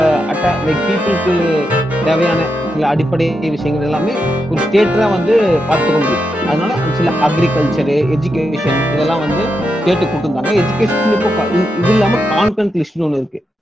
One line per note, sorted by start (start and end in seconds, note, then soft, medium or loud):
0.00 0.29 G#3 medium
0.00 0.29 C4 medium
0.00 0.29 D4 medium
0.00 0.29 F4 medium
0.11 0.33 G#3 soft
0.11 0.33 A#3 soft
0.11 0.33 C4 soft
0.11 0.33 D4 soft
0.33 0.62 F3 medium
0.33 0.62 C4 medium
0.33 0.62 D4 medium
0.33 0.62 G#4 loud
0.43 0.70 F1 medium
0.65 0.96 G#3 medium
0.65 0.96 D4 medium
0.65 0.96 F4 medium
0.65 0.96 A#4 loud
0.75 0.96 G#3 soft
0.75 0.96 A#3 soft
0.75 0.96 C4 soft
0.75 0.96 D4 medium
0.96 1.27 A3 medium
0.96 1.27 D#4 medium
0.96 1.27 G4 medium
0.96 1.27 C5 loud
1.06 1.33 F2 medium
1.28 1.39 G3 medium
1.28 1.38 C4 medium
1.28 1.39 D#4 medium
1.28 1.39 A4 medium
1.37 1.70 D#3 medium
1.37 1.59 G3 soft
1.37 1.59 A3 soft
1.37 1.70 A3 medium
1.37 1.69 C4 medium
1.37 1.59 D#4 soft
1.37 1.59 F4 soft
1.37 1.70 G4 medium
1.70 1.97 C2 medium
1.70 1.79 G3 medium
1.70 1.79 C4 medium
1.70 1.79 D#4 medium
1.70 1.79 A4 loud
1.90 2.01 G3 medium
1.90 2.01 C4 medium
1.90 2.01 D#4 medium
1.90 2.01 A#4 medium
2.01 2.22 G3 medium
2.01 2.22 A3 soft
2.01 2.21 A3 medium
2.01 2.22 D#4 soft
2.01 2.21 D#4 medium
2.01 2.22 F4 medium
2.01 2.21 G4 medium
2.01 2.21 C5 loud
2.22 2.80 A3 medium
2.22 2.80 D#4 medium
2.22 2.81 G4 medium
2.22 2.80 C5 medium
2.33 2.60 C2 medium
2.33 2.60 C3 medium
2.64 2.85 G3 soft
2.64 2.85 A3 soft
2.64 2.85 D#4 soft
2.64 2.85 F4 soft
2.96 3.23 C2 medium
2.96 3.23 C3 medium
3.26 3.48 G3 soft
3.26 3.48 A3 soft
3.26 3.48 D#4 soft
3.26 3.48 F4 medium
3.58 3.86 A#1 medium
3.58 3.86 D3 medium
3.89 4.10 F3 medium
3.89 4.11 G#3 soft
3.89 4.11 A#3 soft
3.89 4.11 C4 soft
3.89 4.10 C4 medium
3.89 4.11 D4 medium
3.89 4.10 D4 medium
3.89 4.10 G#4 medium
4.13 4.41 F3 medium
4.13 4.41 C4 medium
4.13 4.41 D4 medium
4.13 4.41 G4 medium
4.22 4.49 F1 medium
4.53 4.65 D#3 medium
4.53 4.74 G#3 soft
4.53 4.64 G#3 medium
4.53 4.74 A#3 soft
4.53 4.74 C4 soft
4.53 4.65 C4 medium
4.53 4.74 D4 medium
4.53 4.64 G4 medium
4.76 5.34 G#3 medium
4.76 5.34 C4 medium
4.76 5.34 D4 medium
4.76 5.34 F4 medium
4.85 5.12 F1 medium
4.85 5.12 F2 medium
5.16 5.37 G#3 soft
5.16 5.37 A#3 soft
5.16 5.37 C4 soft
5.16 5.37 D4 soft
5.39 5.69 F3 medium
5.39 5.69 C4 medium
5.39 5.69 D4 medium
5.39 5.69 G#4 loud
5.48 5.75 F1 medium
5.71 5.99 G#3 medium
5.71 5.99 D4 medium
5.71 5.99 F4 medium
5.71 5.99 A#4 loud
5.79 6.00 G#3 soft
5.79 6.00 A#3 soft
5.79 6.00 C4 soft
5.79 6.00 D4 medium
6.01 6.30 A3 medium
6.01 6.30 D#4 medium
6.01 6.30 G4 medium
6.01 6.30 C5 medium
6.11 6.38 F2 medium
6.32 6.43 G3 medium
6.32 6.43 C4 medium
6.32 6.43 D#4 medium
6.32 6.43 A4 medium
6.42 6.73 D#3 medium
6.42 6.63 F3 soft
6.42 6.63 G3 soft
6.42 6.64 A3 soft
6.42 6.73 A3 medium
6.42 6.73 C4 medium
6.42 6.64 D#4 soft
6.42 6.73 G4 medium
6.74 7.01 C2 medium
6.74 7.07 G3 medium
6.74 7.07 C4 medium
6.74 7.07 D#4 medium
6.74 7.07 A4 loud
7.06 7.27 F3 soft
7.06 7.27 G3 soft
7.06 7.27 A3 soft
7.06 7.27 A3 medium
7.06 7.27 D#4 medium
7.06 7.27 G4 medium
7.06 7.27 C5 loud
7.28 7.86 A3 medium
7.28 7.86 D#4 medium
7.28 7.86 G4 medium
7.28 7.86 C5 medium
7.37 7.64 C2 medium
7.68 7.90 F3 soft
7.68 7.89 G3 soft
7.68 7.90 A3 soft
7.68 7.90 D#4 medium
8.01 8.28 C2 medium
8.32 8.53 F3 soft
8.32 8.53 G3 soft
8.32 8.53 A3 soft
8.32 8.53 D#4 medium
8.56 8.65 A#3 medium
8.56 8.65 D#4 medium
8.56 8.65 G4 medium
8.56 8.65 D5 medium
8.64 8.91 C2 medium
8.64 8.91 E3 medium
8.64 8.95 A#3 medium
8.64 8.95 E4 medium
8.64 8.95 G4 medium
8.64 8.95 D5 medium
8.96 9.17 E3 soft
8.96 9.17 A#3 soft
8.96 9.16 A#3 medium
8.96 9.17 C4 soft
8.96 9.17 D4 soft
8.96 9.17 E4 medium
8.96 9.16 G4 medium
8.96 9.17 C5 medium
9.18 9.28 G3 medium
9.18 9.29 D4 medium
9.18 9.28 E4 medium
9.18 9.28 A#4 medium
9.27 9.54 G1 medium
9.27 9.54 G2 medium
9.27 9.58 A#3 medium
9.27 9.58 E4 medium
9.27 9.58 G4 medium
9.27 9.58 C5 medium
9.59 9.80 E3 soft
9.59 9.80 G3 medium
9.59 9.80 A#3 soft
9.59 9.80 C4 soft
9.59 9.80 D4 soft
9.59 9.80 D4 medium
9.59 9.80 E4 medium
9.59 9.80 A#4 medium
9.82 10.21 F3 medium
9.82 10.21 C4 medium
9.82 10.21 D4 medium
9.82 10.21 G#4 medium
9.90 10.18 A#1 medium
10.23 10.44 G#3 soft
10.23 10.44 A#3 soft
10.23 10.44 C4 soft
10.23 10.44 D4 soft
10.44 10.49 D#3 medium
10.44 10.49 G#3 medium
10.44 10.49 C4 medium
10.44 10.49 G4 medium
10.54 10.82 F1 medium
10.54 10.84 F3 medium
10.54 10.84 C4 medium
10.54 10.85 D4 medium
10.54 10.84 G#4 medium
10.86 11.07 G#3 soft
10.86 11.17 G#3 medium
10.86 11.07 A#3 soft
10.86 11.07 C4 soft
10.86 11.08 D4 medium
10.86 11.17 D4 medium
10.86 11.17 F4 medium
10.86 11.17 C5 medium
11.18 11.45 F2 medium
11.18 11.51 G3 medium
11.18 11.45 A3 medium
11.18 11.51 C4 medium
11.18 11.51 D#4 medium
11.18 11.50 A4 loud
11.49 11.70 G3 soft
11.49 11.80 G3 medium
11.49 11.71 A3 soft
11.49 11.80 C4 medium
11.49 11.71 D#4 soft
11.49 11.80 D#4 medium
11.49 11.71 F4 soft
11.49 11.80 A4 medium
11.81 12.08 C2 medium
11.81 12.01 A3 medium
11.81 12.01 D#4 medium
11.81 12.01 G4 medium
11.81 12.01 C5 loud
12.03 12.14 A#3 medium
12.03 12.14 D#4 medium
12.03 12.13 G4 medium
12.03 12.14 D5 loud
12.13 12.34 G3 medium
12.13 12.34 A3 soft
12.13 12.48 C4 medium
12.13 12.34 D#4 soft
12.13 12.35 F4 medium
12.13 12.48 G4 medium
12.13 12.48 A4 medium
12.13 12.48 D#5 loud
12.45 12.48 C2 medium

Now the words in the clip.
அட்டா லைக் பீப்புளுக்கு தேவையான சில அடிப்படை விஷயங்கள் எல்லாமே ஒரு ஸ்டேட்டா வந்து பார்த்துக்க முடியும். அதனால சில அக்ரிகல்ச்சரு எஜுகேஷன் இதெல்லாம் வந்து ஸ்டேட்டுக்கு கொடுத்துருந்தாங்க. எஜுகேஷன் இப்போ இது- இது இல்லாம கான்கரண்ட் லிஸ்ட்னு ஒன்று இருக்கு.